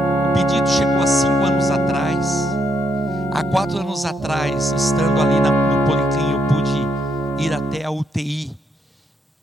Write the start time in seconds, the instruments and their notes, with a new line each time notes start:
Already playing: tuba C#2, euphonium F3, french horn C#4, flugelhorn C#5, trumpet F5
0.92 euphonium G#3
1.45 euphonium F#3
1.99 euphonium F3
2.53 euphonium G#3
3.08 euphonium F#3
3.63 euphonium F3
4.19 tuba C#2, euphonium G#3, french horn C#4, trumpet F4, flugelhorn C#5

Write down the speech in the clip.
o pedido chegou há cinco anos atrás. Há quatro anos atrás, estando ali na, no Policlin, eu pude ir até a UTI